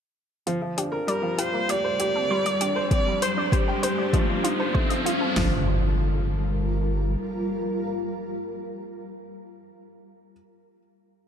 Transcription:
0.46 1.00 G1 loud
0.46 0.60 F3 medium
0.46 0.56 F4 medium
0.46 closed hi-hat soft
0.46 riser medium
0.62 0.76 F3 medium
0.77 0.92 D4 medium
0.77 0.81 G4 medium
0.77 closed hi-hat medium
0.92 1.07 A#4 medium
0.92 0.99 A#4 medium
1.07 1.22 G3 medium
1.07 1.41 A#4 medium
1.07 1.14 D5 loud
1.07 closed hi-hat soft
1.22 1.37 F3 medium
1.22 1.32 F4 medium
1.38 1.53 F4 loud
1.38 1.42 G4 medium
1.38 1.72 C5 medium
1.38 closed hi-hat medium
1.54 1.68 A#3 medium
1.54 1.60 A#4 medium
1.68 2.38 D2 medium
1.68 4.12 G3 medium
1.68 1.83 G4 medium
1.68 4.12 C5 medium
1.68 1.79 D5 medium
1.68 2.91 D5 loud
1.68 closed hi-hat soft
1.84 1.93 C5 medium
1.99 2.14 G4 medium
1.99 2.04 G4 medium
1.99 closed hi-hat medium
2.15 2.24 C4 medium
2.15 2.21 A4 medium
2.30 2.44 G3 loud
2.30 2.37 C5 loud
2.45 2.60 G3 medium
2.45 2.52 D5 medium
2.45 closed hi-hat soft
2.61 2.76 D4 medium
2.61 2.65 G4 loud
2.61 closed hi-hat medium
2.76 2.86 D1 loud
2.76 2.83 A4 medium
2.76 2.91 C5 medium
2.91 3.45 C2 loud
2.91 3.06 C4 medium
2.91 3.01 G4 medium
2.91 3.24 D5 loud
2.91 kick loud
2.91 closed hi-hat soft
3.06 3.21 G3 medium
3.22 3.37 C5 loud
3.22 3.54 C5 medium
3.22 3.26 C5 loud
3.22 closed hi-hat medium
3.37 3.52 D4 medium
3.37 3.44 D5 medium
3.52 4.75 G4 medium
3.52 3.67 C5 medium
3.52 3.59 G5 loud
3.52 kick loud
3.52 closed hi-hat soft
3.68 3.77 G4 medium
3.68 3.77 G5 medium
3.83 3.87 C5 medium
3.83 3.98 C5 loud
3.83 closed hi-hat medium
3.98 4.07 D4 medium
3.98 4.05 D5 medium
4.13 4.27 F3 loud
4.13 4.23 D#5 medium
4.13 kick loud
4.13 closed hi-hat soft
4.29 4.44 F3 medium
4.44 4.98 F1 loud
4.44 4.59 D#4 medium
4.44 4.48 F4 loud
4.44 closed hi-hat medium
4.59 4.66 A4 medium
4.59 4.74 C5 medium
4.74 4.90 A3 medium
4.74 4.81 C5 loud
4.74 kick loud
4.89 5.05 F3 medium
4.89 4.96 D#5 loud
4.89 closed hi-hat soft
5.06 5.09 F4 loud
5.06 5.20 F4 loud
5.06 closed hi-hat medium
5.21 5.36 C4 medium
5.21 5.27 A4 medium
5.36 7.16 G1 loud
5.36 5.65 F3 medium
5.36 8.57 G3 medium
5.36 8.57 F4 medium
5.36 5.65 F4 medium
5.36 8.57 A#4 loud
5.36 snare loud
5.36 open hi-hat medium
5.36 impact medium

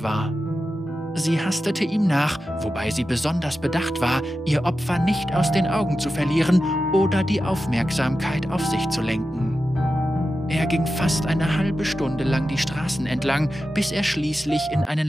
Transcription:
0.05 2.50 A2 soft
0.05 2.50 A4 medium
0.45 2.50 E3 soft
0.86 1.66 C4 soft
0.86 3.64 B4 medium
1.26 3.64 E4 soft
1.26 2.50 C5 medium
1.67 2.50 C4 medium
2.05 2.50 A3 soft
2.05 2.74 D5 medium
2.46 4.97 E2 medium
2.46 4.96 E5 medium
2.87 4.97 E3 soft
3.26 4.06 D4 soft
3.65 4.96 E4 medium
3.65 4.96 B4 medium
4.07 5.75 D4 medium
4.49 4.96 B2 soft
4.92 7.39 C2 medium
4.92 8.56 G5 medium
5.32 7.42 D#3 medium
5.32 9.22 F5 medium
5.76 6.59 D4 soft
6.20 7.43 D#4 medium
6.20 9.80 C6 medium
6.60 8.18 D4 medium
6.60 7.43 A#5 medium
7.01 7.43 G2 soft
7.40 9.80 C2 medium
7.40 9.80 A5 medium
7.80 9.80 E3 medium
8.19 8.96 D4 soft
8.57 9.80 E4 medium
8.57 9.74 G5 loud
8.97 10.56 D4 medium
9.37 9.80 C3 soft
9.75 11.05 D#2 medium
9.75 13.66 G5 loud
10.15 11.05 F3 medium
10.57 11.05 D4 soft
10.57 11.85 G4 medium
10.57 11.05 F5 medium
11.00 12.34 G#1 medium
11.00 13.60 D#5 medium
11.43 12.25 D#3 soft
11.85 14.81 C4 soft
11.85 12.27 G4 soft
11.85 12.61 D5 medium
12.24 14.85 C2 medium
12.24 14.85 D#3 soft
12.24 14.85 D4 soft
12.24 14.85 G4 soft
12.29 14.85 C5 medium
13.18 14.85 D5 medium
13.61 14.85 D#5 medium
14.49 14.85 F5 medium
14.74 14.85 G2 medium
14.78 14.85 A#3 soft

